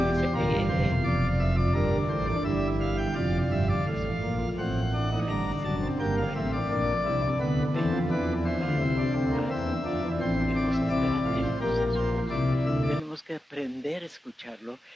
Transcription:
0.00 0.23 E1 medium
0.00 0.23 E2 medium
0.00 0.25 G4 medium
0.00 0.10 D5 medium
0.18 0.33 C5 medium
0.35 0.50 D1 medium
0.35 0.50 D2 medium
0.35 1.56 F4 medium
0.35 0.57 A#4 medium
0.52 0.67 G1 medium
0.52 0.67 G2 medium
0.69 0.85 F1 medium
0.69 0.85 F2 medium
0.69 0.91 C5 medium
0.87 1.03 E1 medium
0.87 1.02 E2 medium
1.04 1.65 F1 medium
1.04 1.65 F2 medium
1.04 1.26 D5 medium
1.40 1.55 E5 medium
1.57 1.73 D5 medium
1.74 1.97 G1 medium
1.74 1.97 G2 medium
1.74 2.36 D4 medium
1.74 1.97 A#4 medium
2.09 2.32 A1 medium
2.09 2.32 A2 medium
2.09 2.26 C5 medium
2.27 2.43 D5 medium
2.45 3.06 G1 medium
2.45 3.06 G2 medium
2.45 3.06 E4 medium
2.45 2.67 E5 medium
2.81 2.96 F5 medium
2.98 3.14 G5 medium
3.15 3.38 F1 medium
3.15 3.38 F2 medium
3.15 4.38 F4 medium
3.15 3.38 D5 medium
3.51 3.74 G1 medium
3.51 3.74 G2 medium
3.51 3.67 E5 medium
3.69 3.85 D5 medium
3.87 4.10 A1 medium
3.87 4.09 A2 medium
3.87 4.48 F5 medium
4.22 4.45 A#1 medium
4.22 4.45 A#2 medium
4.58 5.19 A1 medium
4.58 5.19 A2 medium
4.58 4.80 C4 medium
4.58 5.19 F#5 medium
4.94 5.09 D4 medium
5.13 5.27 D#4 medium
5.29 5.52 G1 medium
5.29 5.51 G2 medium
5.29 5.75 D4 medium
5.29 5.51 A#5 medium
5.65 5.87 F#1 medium
5.65 5.87 F#2 medium
5.65 5.87 A5 medium
5.82 5.97 C4 medium
6.00 6.22 G1 medium
6.00 6.22 G2 medium
6.00 6.22 A#3 medium
6.00 6.15 G5 medium
6.17 6.33 F5 medium
6.35 6.57 A1 medium
6.35 6.57 A2 medium
6.35 6.57 C4 medium
6.35 6.51 E5 medium
6.53 7.29 D5 medium
6.70 6.92 A#1 medium
6.70 6.92 A#2 medium
6.70 6.92 D4 medium
7.05 7.27 C2 medium
7.05 7.27 C3 medium
7.05 7.21 E4 medium
7.23 7.38 D4 medium
7.40 7.62 D2 medium
7.40 7.62 D3 medium
7.40 7.62 B3 medium
7.40 7.62 B4 medium
7.76 7.91 E2 medium
7.76 7.91 E3 medium
7.76 7.98 C4 medium
7.76 7.98 A4 medium
7.93 8.08 F2 medium
7.93 8.08 F3 medium
8.11 8.56 E2 medium
8.11 8.56 E3 medium
8.11 8.33 D4 medium
8.11 8.33 B4 medium
8.45 8.61 E4 medium
8.45 9.36 C5 medium
8.62 8.78 D2 medium
8.62 8.78 D3 medium
8.62 8.78 F4 medium
8.80 9.02 C2 medium
8.80 9.02 C3 medium
8.80 8.96 E4 medium
8.98 9.13 D4 medium
9.16 9.38 D2 medium
9.16 9.38 D3 medium
9.16 9.31 C4 medium
9.33 9.48 A#3 medium
9.51 9.72 E2 medium
9.51 9.72 E3 medium
9.51 9.72 C4 medium
9.51 10.11 E5 medium
9.85 10.01 F2 medium
9.85 10.01 F3 medium
9.85 10.07 D4 medium
10.03 10.18 E2 medium
10.03 10.18 E3 medium
10.21 10.81 A1 medium
10.21 10.81 A2 medium
10.21 10.81 C4 medium
10.21 10.42 C5 medium
10.56 10.71 D5 medium
10.73 10.88 E5 medium
10.90 11.12 C2 medium
10.90 11.12 C3 medium
10.90 11.12 E4 medium
10.90 11.35 D5 medium
11.25 11.47 A1 medium
11.25 11.47 A2 medium
11.25 11.47 F4 medium
11.43 11.58 C5 medium
11.61 12.21 A#1 medium
11.61 12.21 A#2 medium
11.61 11.83 G4 medium
11.61 11.83 A#4 medium
11.96 12.18 F4 medium
11.96 12.18 C5 medium
12.31 12.53 C2 medium
12.31 12.53 C3 medium
12.31 12.92 E4 medium
12.31 12.52 D5 medium
12.66 12.88 D2 medium
12.66 12.88 D3 medium
12.66 12.81 E5 medium
12.83 12.99 D5 medium

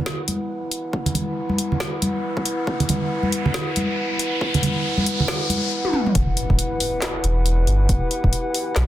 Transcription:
0.00 6.11 E4 medium
0.00 6.11 B4 medium
0.00 6.11 F#5 medium
0.00 riser medium
0.06 snare loud
0.28 closed hi-hat medium
0.28 high conga medium
0.71 closed hi-hat medium
0.93 kick loud
1.06 closed hi-hat soft
1.06 low conga medium
1.15 closed hi-hat medium
1.15 high conga medium
1.15 low conga medium
1.49 high conga medium
1.58 closed hi-hat medium
1.72 low conga medium
1.80 snare loud
2.02 closed hi-hat medium
2.02 high conga medium
2.37 kick loud
2.46 closed hi-hat medium
2.67 kick loud
2.80 closed hi-hat soft
2.80 low conga medium
2.89 closed hi-hat medium
2.89 high conga medium
2.89 low conga medium
3.23 high conga medium
3.32 closed hi-hat medium
3.46 low conga medium
3.54 snare loud
3.76 closed hi-hat medium
3.76 high conga medium
4.19 closed hi-hat medium
4.41 kick loud
4.54 closed hi-hat soft
4.54 low conga medium
4.62 closed hi-hat medium
4.62 high conga medium
4.62 low conga medium
4.97 high conga medium
5.06 closed hi-hat medium
5.20 low conga medium
5.28 snare loud
5.50 closed hi-hat medium
5.50 high conga medium
5.85 high tom medium
5.93 mid tom medium
6.07 mid tom medium
6.15 6.27 E1 loud
6.15 8.87 E4 medium
6.15 8.87 G4 medium
6.15 8.87 B4 medium
6.15 8.87 F#5 medium
6.15 kick loud
6.15 closed hi-hat medium
6.15 impact medium
6.37 closed hi-hat medium
6.50 6.58 D1 loud
6.50 kick medium
6.59 closed hi-hat medium
6.80 open hi-hat medium
7.02 snare loud
7.02 clap loud
7.02 closed hi-hat medium
7.24 7.66 E1 medium
7.24 closed hi-hat medium
7.46 closed hi-hat medium
7.67 7.88 G1 medium
7.67 closed hi-hat medium
7.89 8.01 E1 loud
7.89 kick loud
7.89 closed hi-hat medium
8.11 closed hi-hat medium
8.24 8.32 D1 loud
8.24 kick medium
8.33 closed hi-hat medium
8.54 open hi-hat medium
8.76 8.87 B1 medium
8.76 snare loud
8.76 clap loud
8.76 closed hi-hat medium

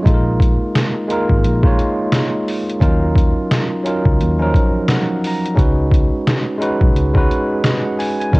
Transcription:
0.03 0.57 A#1 medium
0.03 0.92 G#3 medium
0.03 0.92 A#3 medium
0.03 0.93 D#4 medium
0.03 0.94 F4 medium
0.03 kick loud
0.07 0.14 A4 medium
0.07 closed hi-hat medium
0.14 0.98 A#4 medium
0.40 kick loud
0.40 closed hi-hat medium
0.75 finger snap medium
0.75 snare loud
0.75 closed hi-hat medium
1.08 1.52 G#3 medium
1.08 1.53 A#3 medium
1.08 1.54 D#4 medium
1.08 1.54 F4 medium
1.08 closed hi-hat medium
1.13 1.55 A#4 medium
1.30 1.43 G#1 medium
1.30 kick medium
1.44 1.76 A#1 medium
1.44 closed hi-hat medium
1.63 2.62 G#3 medium
1.63 2.62 A#3 medium
1.63 2.63 D#4 medium
1.63 2.63 F4 medium
1.63 kick loud
1.67 2.64 C#5 medium
1.79 closed hi-hat medium
2.12 finger snap loud
2.12 snare loud
2.12 closed hi-hat medium
2.48 open hi-hat soft
2.70 closed hi-hat medium
2.79 3.33 D#2 medium
2.79 2.88 F3 medium
2.79 3.69 C#4 medium
2.79 3.69 D#4 medium
2.79 3.69 F4 medium
2.79 3.70 A#4 medium
2.79 kick loud
2.79 closed hi-hat medium
2.86 3.71 F#3 medium
3.15 kick loud
3.15 closed hi-hat medium
3.51 finger snap medium
3.51 snare loud
3.51 closed hi-hat medium
3.83 4.28 F#3 medium
3.83 4.29 C#4 medium
3.83 4.29 D#4 medium
3.83 4.30 F4 medium
3.83 closed hi-hat medium
3.88 4.30 A#4 medium
4.05 4.19 C#2 medium
4.05 kick medium
4.21 4.52 D#2 medium
4.21 closed hi-hat medium
4.38 4.40 F3 medium
4.38 5.39 F3 medium
4.38 5.38 C#4 medium
4.38 5.38 D#4 medium
4.42 5.40 F#3 medium
4.42 5.39 A#4 medium
4.54 kick medium
4.54 closed hi-hat medium
4.88 5.21 F#5 medium
4.88 finger snap loud
4.88 snare loud
4.88 closed hi-hat medium
5.24 5.57 A#5 medium
5.24 open hi-hat soft
5.46 closed hi-hat medium
5.55 6.09 C#2 loud
5.55 6.44 G#3 medium
5.55 6.44 C#4 medium
5.55 6.45 D#4 medium
5.55 6.45 F#4 medium
5.55 kick loud
5.59 6.46 B4 medium
5.59 closed hi-hat medium
5.92 kick medium
5.92 closed hi-hat medium
6.27 finger snap medium
6.27 snare loud
6.27 closed hi-hat medium
6.58 7.03 G#3 medium
6.58 7.04 C#4 medium
6.58 7.05 D#4 medium
6.58 7.05 F#4 medium
6.58 closed hi-hat medium
6.63 7.06 B4 medium
6.81 6.94 B1 medium
6.81 kick loud
6.95 7.27 C#2 medium
6.95 closed hi-hat medium
7.14 8.13 G#3 medium
7.14 8.13 C#4 medium
7.14 8.14 D#4 medium
7.14 8.15 F#4 medium
7.14 kick medium
7.18 8.15 B4 loud
7.31 closed hi-hat medium
7.64 7.84 D#5 medium
7.64 finger snap loud
7.64 snare loud
7.64 closed hi-hat medium
7.85 7.98 F#5 medium
7.99 8.18 G#5 medium
7.99 open hi-hat soft
8.20 8.39 G#5 medium
8.20 closed hi-hat soft
8.31 8.39 D#2 medium
8.31 8.39 F#3 medium
8.31 8.39 C#4 medium
8.31 8.39 D#4 medium
8.31 8.39 F4 medium
8.31 kick loud
8.31 closed hi-hat medium
8.36 8.39 A#4 medium

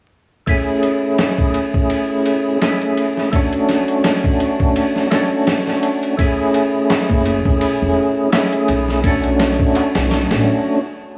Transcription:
0.46 2.57 A3 medium
0.46 2.58 C#4 medium
0.46 2.59 E4 medium
0.46 kick medium
0.46 ride medium
0.51 2.59 G#4 medium
0.83 ride medium
1.18 snare loud
1.18 ride medium
1.38 kick medium
1.54 ride medium
1.74 kick medium
1.90 ride medium
2.26 ride medium
2.62 3.29 A3 medium
2.62 3.29 C#4 medium
2.62 3.30 E4 medium
2.62 3.30 G#4 loud
2.62 snare medium
2.62 ride medium
2.81 ride soft
2.97 ride medium
3.17 snare soft
3.32 5.07 A3 medium
3.32 5.08 C#4 medium
3.32 5.08 D4 medium
3.32 5.09 F#4 medium
3.32 kick medium
3.32 ride medium
3.53 ride soft
3.69 snare soft
3.69 ride medium
3.88 ride soft
4.04 snare loud
4.04 ride medium
4.24 kick medium
4.40 ride medium
4.60 kick medium
4.76 ride medium
4.96 snare soft
5.11 6.14 A3 medium
5.11 6.15 C#4 medium
5.11 6.16 D4 medium
5.11 6.16 F#4 medium
5.11 snare medium
5.11 ride medium
5.47 snare medium
5.47 ride medium
5.67 snare soft
5.83 ride medium
6.03 ride soft
6.17 8.28 A3 medium
6.17 8.29 C#4 medium
6.17 8.30 E4 medium
6.17 kick medium
6.17 ride medium
6.21 8.30 G#4 medium
6.54 ride medium
6.90 snare loud
6.90 ride medium
6.90 darbuka tek medium
7.10 7.41 F#1 medium
7.10 kick medium
7.26 ride medium
7.45 7.60 E1 medium
7.45 kick medium
7.61 ride medium
7.82 7.96 E1 medium
8.32 9.00 A3 medium
8.32 9.00 C#4 medium
8.32 9.01 E4 medium
8.32 9.01 G#4 loud
8.32 snare loud
8.32 ride medium
8.32 darbuka tek medium
8.53 ride soft
8.68 9.56 B1 medium
8.68 ride medium
8.88 snare soft
9.03 10.78 A3 medium
9.03 10.79 C#4 medium
9.03 10.80 D4 medium
9.03 10.80 F#4 loud
9.03 kick medium
9.03 ride medium
9.24 ride soft
9.39 snare medium
9.39 ride medium
9.59 kick medium
9.75 ride medium
9.75 darbuka tek medium
9.95 10.27 B1 medium
9.95 snare medium
9.95 ride medium
10.11 snare medium
10.11 ride medium
10.31 10.46 A1 medium
10.31 snare medium
10.31 ride medium

